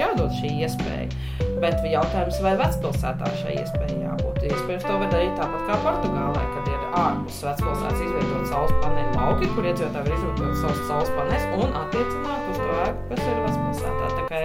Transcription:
Already playing: F#5
0.04 muted upright bass stroke
0.16 A1 C3 G3 B3, kick, closed hi-hat
0.48 closed hi-hat
0.78 C2, snare, closed hi-hat
1.11 closed hi-hat
1.40 G2 B4, kick, snare, closed hi-hat
1.57 C5
1.71 E5, kick, closed hi-hat
2.02 C2, snare, closed hi-hat
2.33 D5, open hi-hat
2.50 C5, muted upright bass stroke
2.62 C3 E3 F#3, kick, closed hi-hat
2.82 snare
2.94 kick, closed hi-hat
3.25 D5, snare, closed hi-hat
3.57 E5, closed hi-hat
3.74 D5, kick
3.87 E3 F#3 C4, closed hi-hat
4.18 C5, kick, closed hi-hat
4.36 C#5, kick
4.49 B3 F#4 C5, snare, closed hi-hat
4.81 D4 B4, closed hi-hat
5.11 G1, kick, closed hi-hat
5.42 E4 C5, closed hi-hat
5.73 F#1 D4 B4, snare, closed hi-hat
6.03 D3 G3 A3 B3 F#4, closed hi-hat
6.35 B1 B3 G4, kick, snare, closed hi-hat
6.66 kick, closed hi-hat
6.83 muted upright bass stroke
6.96 F#1 D3 G3 A3 B3 D4, snare, closed hi-hat
7.28 open hi-hat
7.57 G1 A3 F4, kick, closed hi-hat
7.77 snare
7.89 B3 G4, kick, closed hi-hat
8.20 B1 D3 G3 A3 B3 F4, snare, closed hi-hat
8.51 C4 A4, closed hi-hat
8.70 kick
8.82 A1 D4 B4, closed hi-hat
9.13 D3 G3 A3 B3 G4 E5, kick, closed hi-hat
9.17 B3
9.31 muted upright bass stroke, kick
9.44 B1 A3 F4, snare, closed hi-hat
9.76 open hi-hat
10.06 C2 A3 E4, kick, closed hi-hat
10.37 C3 E3 G3 B3 D4 G4, closed hi-hat
10.68 E2, snare, closed hi-hat
11.00 C4 A4, closed hi-hat
11.29 G2 B4, kick, snare, closed hi-hat
11.34 D4
11.54 F4 C5
11.61 F#4 D5, kick, closed hi-hat
11.79 muted upright bass stroke
11.91 E1 B3 G4, snare, closed hi-hat
12.23 D4 B4, open hi-hat
12.54 F#1 C4 A4, closed hi-hat
12.72 snare
12.85 closed hi-hat
13.16 E1 D4 A4, snare, closed hi-hat
13.46 C3 D#3 F3 A3 B3, closed hi-hat
13.78 F1 C4 A4, closed hi-hat
14.09 closed hi-hat

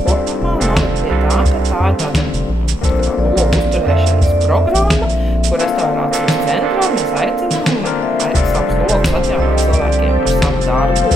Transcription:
Already playing: G3 C4 D4 F4 A4 D5
0.05 G3 C4 D4 F4 A4, kick, cabasa
0.27 cabasa
0.42 F1
0.59 F1 G3 C4 D4 F4 A4, cabasa
0.76 kick, snare, cabasa
0.96 cabasa
1.09 C2 G3 C4 D4 F4 A4
1.30 cabasa
1.45 kick, cabasa
1.65 cabasa
1.80 F2
1.99 snare, cabasa
2.14 kick, snare, cabasa
2.33 F1, cabasa
2.49 A#1
2.68 cabasa
2.81 A#1 A#3 C4 D4 F4 A4 C5, kick, cabasa
3.03 cabasa
3.18 A#1 D5
3.35 A#1 A#3 C4 D4 F4 A#4, cabasa
3.52 kick, snare, cabasa
3.72 cabasa
3.83 F2 A#3 C4 D4
3.88 F4 A4 E5
4.06 cabasa
4.21 D5, kick, cabasa
4.41 cabasa
4.57 E5
4.74 A#1, cabasa
4.90 kick, snare, cabasa
5.09 cabasa
5.44 cabasa
5.57 A#3 C4 D4 F4 A4 F5, cabasa
5.78 cabasa
6.11 A#3 C4 D4 F4 A4, cabasa
6.28 snare, cabasa
6.47 cabasa
6.61 A#3 C4 D4 F4 A4
6.82 cabasa
6.97 cabasa
7.16 cabasa
7.51 snare, cabasa
7.66 snare, cabasa
7.83 A#3 C4 D4 F4 A#4, cabasa
8.02 E5
8.20 cabasa
8.33 F1 F3 G3 C4 D4 F4 G4 A4 D5, kick, cabasa
8.54 cabasa
8.70 F1
8.87 F1 G3 C4 D4 F4 C5, cabasa
9.04 C5, kick, snare, cabasa
9.23 cabasa
9.35 C2 D3 G3 C4
9.40 F4 A4 D#5
9.58 cabasa
9.73 D5, kick, cabasa
9.92 cabasa
10.09 C5
10.26 F1, cabasa
10.42 kick, snare, cabasa
10.61 cabasa
10.78 F5
10.96 cabasa
11.09 G3 C4 D4 F4, kick, cabasa

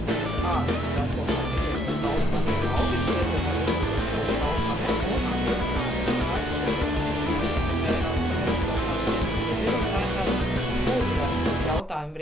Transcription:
0.07 A1 A2 E3 A3 A4, snare, crash
0.24 A2 E3 D5
0.38 E1 E2 B2 E3, kick, crash
0.53 E1 E2 B2 E5, kick
0.67 E1 E2 B2 E5, snare, crash
0.82 E1 E2 B2 E3
0.97 G1 E2 B2, kick, crash
1.12 E1 E2 B2, kick
1.26 C2 E2 B2 E3 A4, snare, crash
1.42 E2 B2 D5
1.57 D2 D3 A3 D4, kick, snare
1.73 D2 D3 A3 E5, snare
1.87 D2 D3 A3 E5, snare
2.02 A1 A2 E3 A3, snare
2.17 C2 A2 E3, snare
2.33 A1 A2 E3, snare
2.46 F#1 A2 E3 A3 E4, snare
2.62 A2 E3 G4, snare
2.76 E1 E2 B2 E3, kick, crash
2.92 E2 B2 E3 G4
3.07 E1 E2 B2 E3, snare, crash
3.22 E1 E2 B2 E3 F#4, kick
3.36 E2 B2 E3, kick, crash
3.51 E1 E2 B2 E3
3.66 E2 B2 E3 E4, snare, crash
3.82 G#1 E2 B2 E3 D4, kick
3.97 A1 A2 E3 A3 C4, kick, crash
4.13 A1 A2 E3 A3
4.28 A1 A2 E3 A3, snare, crash
4.41 A1 A2 E3 A3 E4, kick
4.57 A1 A2 E3 A3, kick, crash
4.72 A1 A2 E3 A3
4.86 A1 A2 E3 A3 E4, snare, crash
5.01 A2 E3 A3 F#4, kick
5.16 B1 B2 F#3 B3, kick, crash
5.30 B2 F#3 B3 F#4
5.46 B1 B2 F#3 B3, snare, crash
5.60 B1 B2 F#3 B3 E4, kick
5.75 B2 F#3 B3 D#4, kick, crash
5.90 B1 B2 F#3 B3
6.06 B2 F#3 B3 D#4, snare, crash
6.20 C2 B2 F#3 B3 E4, kick
6.34 D2 D3 A3 D4 F#4, kick, crash
6.50 D2 D3 A3 D4
6.65 D2 D3 A3 D4 E4, snare, crash
6.81 D2 D3 A3 D4, kick
6.96 D2 D3 A3 D4, kick, crash
7.10 D2 D3 A3 D4
7.26 D#2 D3 A3 D4 E4, snare
7.40 D3 A3 D4 G4, snare
7.57 E1 E2 B2 E3, kick, crash
7.70 E2 B2 E3 G4
7.85 E1 E2 B2 E3 G4, snare, crash
8.00 E1 E2 B2 E3 F#4, kick
8.15 E2 B2 E3, kick, crash
8.31 E1 E2 B2 E3 F#4
8.46 E2 B2 E3 E4, snare, crash
8.61 G#1 E2 B2 E3 D4, kick
8.76 A1 A2 E3 A3 C4, kick, crash
8.90 A1 A2 E3 A3
9.06 A1 A2 E3 A3, snare, crash
9.22 A1 A2 E3 A3 E4, kick
9.36 A1 A2 E3 A3, kick, crash
9.52 A1 A2 E3 A3
9.66 A1 A2 E3 A3 E4, snare, crash
9.81 A2 E3 A3 F#4, kick
9.96 B1 B2 F#3 B3, kick, crash
10.10 B2 F#3 B3 F#4
10.26 B1 B2 F#3 B3, snare, crash
10.40 B1 B2 F#3 B3 D#4, kick
10.55 B2 F#3 B3 F#4, kick, crash
10.70 B1 B2 F#3 B3
10.85 B2 F#3 B3, snare, crash
11.01 F#2 B2 F#3 B3 E4, kick
11.15 E1 E2 B2 E3, kick, crash
11.32 E1 E2 B2 E3
11.45 E1 E2 B2 E3, snare, crash
11.61 E1 E2 B2 E3, kick
11.75 E1 E2, kick, crash

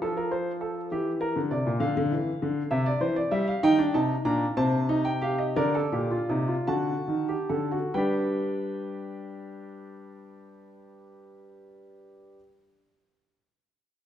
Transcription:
0.02 F3 A4
0.17 A#4
0.31 C5
0.61 A4
0.91 E3 G4
1.21 A#4
1.36 D3
1.51 C3 D5
1.66 A#2
1.80 D3 F5
1.97 D3
2.11 E3
2.42 D3
2.71 C3 E5
2.86 D5
3.01 E3 C5
3.16 D5
3.31 G3 E5
3.48 F5
3.63 D#3 D#4 G5
3.79 D4
3.94 C3 D#4 A5
4.25 A#2 D4 A#5
4.57 C3 C4 A5
4.89 D#4
5.05 G5
5.22 G4 F5
5.38 D#5
5.56 D3 A#4 D5
5.75 A4
5.92 A#2 G4
6.11 F4
6.29 C3 D#4
6.48 F4
6.67 D3 F#4 A5
7.08 D#3
7.28 G4
7.49 D3 A4
7.71 F#4
7.94 G3 D4 G4 B4 G5

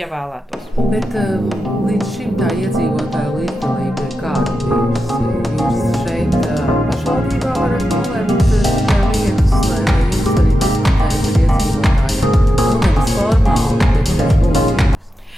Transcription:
0.53 G#2 A#4 C5 G5, kick, closed hi-hat
0.67 closed hi-hat
0.77 C3 G#3 A#3 G4, high conga, maracas
0.91 maracas
1.02 kick, closed hi-hat, maracas
1.16 C3 G#3 A#3 G4, closed hi-hat
1.26 maracas
1.40 low conga, maracas
1.51 kick, closed hi-hat, maracas
1.65 C3 G#3 A#3 G4, closed hi-hat, maracas
1.76 low conga, maracas
1.90 maracas
2.00 C3 G#3 A#3 G4, kick, closed hi-hat, maracas
2.14 closed hi-hat, high conga, maracas
2.25 low conga, maracas
2.39 C3 G#3 A#3 G4, closed hi-hat, high conga, maracas
2.50 kick, closed hi-hat, maracas
2.63 closed hi-hat, maracas
2.74 C3 G#3 A#3 G4, high conga, maracas
2.88 maracas
2.99 kick, closed hi-hat, maracas
3.12 C3 G#3 A#3 G4, closed hi-hat, maracas
3.24 maracas
3.37 low conga, maracas
3.48 kick, closed hi-hat, maracas
3.62 C3 G#3 A#3 G4, closed hi-hat, maracas
3.73 low conga, maracas
3.86 maracas
3.97 C3 G#3 A#3 G4, kick, closed hi-hat
4.10 closed hi-hat, high conga, maracas
4.21 low conga, maracas
4.35 C#3 A#3 C4 G#4, closed hi-hat, high conga, maracas
4.46 A#1 G#4 C#5, kick, closed hi-hat
4.60 closed hi-hat, maracas
4.71 A#2 C#3 A#3 C4 G#4, high conga, maracas
4.84 maracas
4.95 A#1, kick, closed hi-hat, maracas
5.09 C#3 A#3 C4 G#4, closed hi-hat, maracas
5.20 A#2, maracas
5.33 A#2, low conga, maracas
5.45 A#1, kick, closed hi-hat, maracas
5.58 C#3 A#3 C4 G#4, closed hi-hat, maracas
5.69 A#2, low conga, maracas
5.83 A#2, maracas
5.94 A#1 C#3 A#3 C4 G#4, kick, closed hi-hat, maracas
6.08 closed hi-hat, high conga, maracas
6.18 D#2 C#4 F5, low conga, maracas
6.32 A#1 D#3 G#3 C#4 F4, closed hi-hat, high conga, maracas
6.43 D#2, kick, closed hi-hat, maracas
6.56 closed hi-hat, maracas
6.67 A#1 D#3 G#3 C#4 F4, high conga, maracas
6.82 maracas
6.92 D#2, kick, closed hi-hat
7.05 D#3 G#3 C#4 F4, closed hi-hat, maracas
7.16 A#1, maracas
7.30 A#1, closed hi-hat, low conga, maracas
7.41 D#2, kick, closed hi-hat, maracas
7.55 D#3 G#3 C#4 F4, closed hi-hat
7.65 A#1, low conga, maracas
7.80 A#1, closed hi-hat, maracas
7.90 D#3 G#3 C#4 F4, closed hi-hat, maracas
8.04 closed hi-hat, high conga, maracas
8.15 low conga, maracas
8.29 C3 G#3 A#3 G4, closed hi-hat, high conga, maracas
8.40 G#1 C4 A#4 G5, kick, closed hi-hat, crash
8.54 closed hi-hat
8.64 G#2 C3 G#3 A#3 G4, open hi-hat
8.78 closed hi-hat
8.89 G#1, kick, clap, closed hi-hat
9.02 C3 G#3 A#3 G4, closed hi-hat
9.14 G#2, open hi-hat
9.27 G#2, closed hi-hat
9.38 G#1, kick, closed hi-hat
9.52 C3 G#3 A#3 G4, closed hi-hat
9.63 G#2, open hi-hat
9.76 G#2, closed hi-hat
9.87 G#1 C3 G#3 A#3 G4, kick, clap, closed hi-hat
10.01 closed hi-hat
10.12 G#2, open hi-hat
10.25 G#2 C3 G#3 A#3 G4, closed hi-hat
10.37 G#1, kick, closed hi-hat
10.50 closed hi-hat
10.61 G#2 C3 G#3 A#3 G4, open hi-hat
10.75 closed hi-hat
10.86 G#1, kick, clap, closed hi-hat
10.99 C3 G#3 A#3 G4, closed hi-hat
11.10 G#2, open hi-hat
11.24 G#2, open hi-hat
11.35 G#1, kick, closed hi-hat
11.48 C3 G#3 A#3 G4, closed hi-hat
11.60 G#2, open hi-hat
11.73 G#2, closed hi-hat
11.84 G#1 C3 G#3 A#3 G4, kick, clap, closed hi-hat
11.98 closed hi-hat
12.09 G#2, open hi-hat
12.22 G#2 C#3 A#3 C4 G#4, closed hi-hat
12.33 A#1 G#4 C5 C#5, kick, closed hi-hat
12.47 closed hi-hat
12.57 A#2 C#3 A#3 C4 G#4, open hi-hat
12.72 closed hi-hat
12.83 A#1, kick, clap, closed hi-hat
12.96 C#3 A#3 C4 G#4, closed hi-hat
13.07 A#2, open hi-hat
13.21 A#2, closed hi-hat
13.32 A#1, kick, closed hi-hat
13.45 C#3 A#3 C4 G#4, closed hi-hat
13.56 A#2, open hi-hat
13.70 A#2, closed hi-hat
13.81 A#1 C#3 A#3 C4 G#4, kick, clap, closed hi-hat
13.95 closed hi-hat
14.05 D#2 C#4 F5, open hi-hat
14.19 A#1 D#3 G#3 C#4 F4, closed hi-hat
14.30 D#2, kick, closed hi-hat
14.44 closed hi-hat
14.55 A#1 D#3 G#3 C#4 F4, open hi-hat
14.68 closed hi-hat
14.79 D#2, kick, clap, closed hi-hat

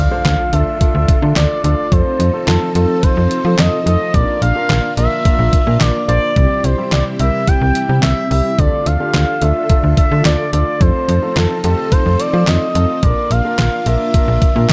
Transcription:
Already playing: D3 D4 F4 A4 F5, impact
0.11 A3 D4 F4 C5
0.25 D2, snare, clap, closed hi-hat
0.53 D2 A3 D4 F4 A4 E5, closed hi-hat
0.81 A3 D4 F4 A4, kick, closed hi-hat
0.95 D2
1.08 kick, closed hi-hat
1.22 D3 A3 D4 F4 A4
1.36 D2 D5, snare, clap, closed hi-hat
1.64 D2 A3 D4 F4 A4 D5, closed hi-hat
1.92 F2 F3 A3 C4 D#4 F4 A4 C5, kick, closed hi-hat
2.20 F2, closed hi-hat
2.33 A3 C4 F4 A4
2.47 F2 A4, snare, clap, closed hi-hat
2.75 F2 A3 C4 F4 A4, closed hi-hat
3.03 A3 C4 F4 A4 C5, kick, closed hi-hat
3.17 F2
3.31 closed hi-hat
3.44 F3 A3 C4 F4 A4
3.58 F2 D#5, snare, clap, closed hi-hat
3.86 F2 A3 C4 F4 A4 D#5, closed hi-hat
4.14 A#1 A#3 D4 F4 A#4 D5, kick, closed hi-hat
4.42 A#1 F5, closed hi-hat
4.55 A#3 D4 F4 A#4
4.70 A#1, snare, clap, closed hi-hat
4.97 A#1 A#3 D4 F4 A#4 E5, closed hi-hat
5.25 A#3 D4 F4 A#4, kick, closed hi-hat
5.39 A#1
5.53 kick, closed hi-hat
5.67 A#2 A#3 D4 F4 A#4
5.81 A#1 D5, snare, clap, closed hi-hat
6.08 A#1 A#3 D4 F4 C5 D5, closed hi-hat
6.36 C2 C3 G3 C4 E4 G4, kick, closed hi-hat
6.64 C2 C5, closed hi-hat
6.78 G3 C4 E4 G4
6.92 C2 D5, snare, clap, closed hi-hat
7.19 C2 G3 C4 E4 A#4 E5, closed hi-hat
7.47 G3 C4 E4 G4 G5, kick, closed hi-hat
7.61 C2
7.75 closed hi-hat
7.89 C3 G3 C4 E4 G4
8.03 C2 E5, snare, clap, closed hi-hat
8.30 C2 G3 C4 E4 G4 E5, open hi-hat
8.58 D2 D3 A3 D4 F4 A4 D5, kick, closed hi-hat
8.86 D2 F5, closed hi-hat
9.00 A3 D4 F4 G4
9.14 D2, snare, clap, closed hi-hat
9.42 D2 A3 D4 F4 A4 E5, closed hi-hat
9.69 A3 D4 F4 A4, kick, closed hi-hat
9.84 D2
9.97 E5, kick, closed hi-hat
10.11 D3 A3 D4 F4 A4
10.25 D2 D5, snare, clap, closed hi-hat
10.53 D2 A3 D4 F4 A4 D5, closed hi-hat
10.80 F2 F3 A3 C4 D#4 F4 A4 C5, kick, closed hi-hat
11.08 F2, closed hi-hat
11.22 A3 C4 F4 A4
11.36 F2 A4, snare, clap, closed hi-hat
11.64 F2 A3 C4 F4 G4 A4, closed hi-hat
11.92 A3 C4 F4 A4 C5, kick, closed hi-hat
12.06 F2
12.20 D5, closed hi-hat
12.33 F3 A3 C4 F4 C5
12.47 F2 D#5, snare, clap, closed hi-hat
12.75 F2 A3 C4 F4 A4, closed hi-hat
13.03 A#1 A#3 D4 F4 A#4 D5, kick, closed hi-hat
13.31 A#1 F5, closed hi-hat
13.45 A#3 D4 F4 A#4
13.59 A#1, snare, clap, closed hi-hat
13.86 A#1 A#3 D4 F4 A#4 E5, closed hi-hat
14.14 A#3 D4 F4 A#4, kick, closed hi-hat
14.28 A#1
14.42 kick, closed hi-hat
14.56 A#2 A#3 D4 F4 A#4

